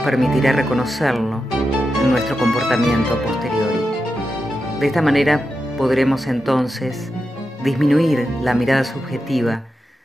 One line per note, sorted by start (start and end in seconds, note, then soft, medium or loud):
0.00 0.13 C#3 medium
0.00 1.44 D3 medium
0.00 0.17 E4 medium
0.00 0.14 A4 medium
0.00 0.20 G5 medium
0.07 1.36 A3 medium
0.11 1.49 F4 medium
0.16 1.46 A4 medium
0.16 1.06 A4 loud
0.20 0.57 D2 loud
0.20 0.58 D3 loud
0.20 1.07 A3 loud
0.20 1.06 A4 medium
0.20 1.06 A5 loud
0.20 1.05 A5 medium
0.64 0.72 A3 medium
0.64 0.72 F4 medium
1.08 1.16 A3 medium
1.08 1.16 F4 medium
1.33 2.76 C#3 medium
1.38 4.11 A3 medium
1.42 2.80 E4 medium
1.47 2.77 A4 medium
1.51 1.88 C#2 loud
1.51 1.88 C#3 loud
1.51 1.61 G3 loud
1.51 1.61 G4 loud
1.51 1.59 G4 loud
1.51 1.59 G5 loud
1.51 1.57 G5 loud
1.51 1.72 G5 loud
1.71 1.83 A3 loud
1.71 1.79 A4 medium
1.71 1.94 A4 loud
1.71 1.81 A5 loud
1.71 1.79 A5 loud
1.71 1.94 A5 loud
1.94 2.03 A3 medium
1.94 2.16 C#4 loud
1.94 2.03 E4 medium
1.94 2.16 C#5 loud
1.94 2.04 C#5 loud
1.94 2.00 C#6 loud
1.94 2.02 C#6 loud
1.94 2.16 C#6 loud
2.16 2.38 E4 loud
2.16 2.39 E5 loud
2.16 2.27 E5 loud
2.16 2.25 E6 loud
2.16 2.23 E6 medium
2.16 2.37 E6 loud
2.38 2.47 A3 medium
2.38 2.61 C#4 loud
2.38 2.47 E4 medium
2.38 2.46 C#5 loud
2.38 2.60 C#5 loud
2.38 2.59 C#6 loud
2.38 2.60 C#6 loud
2.60 2.83 E4 loud
2.60 2.68 E5 loud
2.60 2.71 E5 loud
2.60 2.83 E6 loud
2.60 2.82 E6 loud
2.65 4.09 D3 medium
2.69 4.11 F3 medium
2.73 4.05 D4 medium
2.78 4.16 A4 medium
2.82 3.20 D2 loud
2.82 3.21 D2 medium
2.82 3.20 D3 loud
2.82 3.05 D4 loud
2.82 3.05 D5 loud
2.82 3.06 D5 loud
2.82 2.90 D6 loud
2.82 2.89 D6 loud
2.82 3.04 D6 loud
3.05 3.28 C4 loud
3.05 3.13 C5 medium
3.05 3.28 C5 loud
3.05 3.13 C6 loud
3.05 3.11 C6 medium
3.05 3.26 C6 loud
3.27 3.36 F3 medium
3.27 3.50 A#3 loud
3.27 3.36 D4 medium
3.27 3.35 A#4 loud
3.27 3.39 A#4 medium
3.27 3.35 A#5 loud
3.27 3.48 A#5 medium
3.27 3.51 A#5 loud
3.49 3.94 A3 medium
3.49 3.93 A4 medium
3.49 3.93 A4 loud
3.49 3.91 A5 medium
3.49 3.93 A5 loud
3.49 3.95 A5 medium
3.72 3.80 F3 medium
3.72 3.80 D4 medium
3.93 4.05 F3 medium
3.93 3.99 F4 medium
3.93 4.05 F4 medium
3.93 4.04 F5 medium
3.93 3.98 F5 loud
3.93 4.04 F5 medium
3.98 4.53 A#2 medium
4.02 4.56 G3 medium
4.02 4.16 A#3 medium
4.02 4.18 A#4 medium
4.02 4.15 A#5 medium
4.02 4.10 A#5 medium
4.07 4.50 D4 medium
4.07 4.11 A#4 medium
4.11 4.60 A#4 medium
4.16 4.53 A#1 medium
4.16 4.54 A#2 medium
4.16 4.49 G3 medium
4.16 4.25 G3 medium
4.16 4.25 D4 medium
4.16 4.49 G4 medium
4.16 4.48 G5 medium
4.16 4.49 G5 loud
4.16 4.48 G5 medium
4.42 4.86 A2 medium
4.46 4.91 A3 medium
4.46 4.61 A3 medium
4.46 4.55 A4 medium
4.46 4.54 A5 medium
4.46 4.61 A5 medium
4.46 4.60 A5 medium
4.51 5.03 D4 soft
4.55 5.05 F4 soft
4.55 4.93 G5 medium
4.61 4.98 A1 medium
4.61 4.98 A2 medium
4.61 4.69 F3 medium
4.61 4.94 G3 medium
4.61 4.69 D4 medium
4.61 4.94 G4 medium
4.61 4.94 G5 medium
4.61 4.92 G5 medium
4.87 5.45 A2 medium
4.92 5.05 F3 medium
4.92 5.37 A3 soft
4.92 4.98 F4 medium
4.92 5.06 F4 medium
4.92 4.99 F5 medium
4.92 5.06 F5 medium
4.92 5.05 F5 medium
4.96 5.49 C#4 soft
5.01 5.51 E4 soft
5.01 5.12 G4 medium
5.01 5.10 G5 medium
5.05 5.44 A1 medium
5.05 5.44 A2 medium
5.05 5.14 E3 medium
5.05 5.28 G3 medium
5.05 5.14 C#4 medium
5.05 5.16 G4 medium
5.05 5.28 G5 medium
5.05 5.27 G5 medium
5.27 5.51 E3 medium
5.27 5.36 E4 medium
5.27 5.51 E4 medium
5.27 5.34 E5 medium
5.27 5.50 E5 medium
5.27 5.51 E5 medium
5.33 6.83 D3 medium
5.38 6.86 A3 soft
5.43 6.88 D4 medium
5.47 6.42 D4 medium
5.47 8.15 F4 soft
5.47 6.42 D5 medium
5.47 6.40 D5 medium
5.51 5.91 D2 medium
5.51 6.44 D3 medium
5.51 5.91 D3 medium
5.51 6.42 D4 medium
5.51 6.42 D5 medium
5.99 6.07 F3 medium
5.99 6.31 A3 medium
5.99 6.07 D4 medium
6.34 6.39 A#3 medium
6.44 6.52 F3 soft
6.44 6.79 A3 medium
6.44 6.53 D4 medium
6.72 8.18 A#2 medium
6.77 6.85 G3 soft
6.77 8.11 A#3 medium
6.81 9.55 C#4 medium
6.86 8.20 A#4 medium
6.90 7.26 A#1 medium
6.90 7.01 F3 medium
6.90 6.99 F3 medium
6.90 8.21 C#5 medium
6.90 6.98 F5 medium
7.13 7.23 F#3 medium
7.13 7.22 F#3 medium
7.13 7.36 F#5 medium
7.35 7.45 G#3 medium
7.35 7.44 G#3 medium
7.35 7.69 F4 medium
7.35 7.69 C#5 medium
7.35 7.44 G#5 medium
7.57 7.68 A#3 medium
7.57 7.81 A#3 medium
7.57 7.66 A#5 medium
7.81 8.25 C4 medium
7.81 8.14 F4 medium
7.81 8.14 C#5 medium
7.81 8.25 C6 medium
8.07 9.52 C#3 medium
8.12 9.44 A#3 medium
8.17 9.55 F4 medium
8.21 9.54 A#4 soft
8.21 8.70 A#4 medium
8.26 8.62 C#2 medium
8.26 8.34 A#3 loud
8.26 8.49 A#3 medium
8.26 8.48 A#5 medium
8.48 8.56 G#3 medium
8.48 8.60 G#3 medium
8.48 8.71 G#5 medium
8.71 8.79 A#3 medium
8.71 8.93 A#3 medium
8.71 9.04 F4 medium
8.71 9.04 A#4 medium
8.71 9.14 C#5 medium
8.71 8.93 A#5 medium
8.93 9.08 F3 medium
8.93 9.16 F3 medium
8.93 9.15 F5 medium
9.09 9.15 D#3 medium
9.15 9.55 C#3 medium
9.15 9.55 F4 medium
9.15 9.48 F4 medium
9.15 9.48 A#4 medium
9.15 9.55 C#5 medium
9.41 9.55 D#3 medium
9.46 9.55 A#3 medium
9.50 9.55 F#4 medium